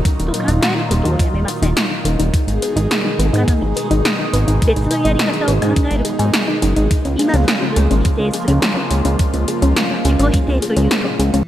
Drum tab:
HH |xxxxx-xxx-xxx-xx|xxxxx-xxx-xxx-xx|xxxxxxxxxxxxx-xx|xxxxx-xxx-xxx-xx|
SD |----o-------o---|----o-------o---|----o-------o---|----o-------o---|
BD |o-------o-------|o-------o-------|o-------o-------|o-------o-------|

HH |xxxxx-xxx-xxx-xx|
SD |----o-------o---|
BD |o-------o-------|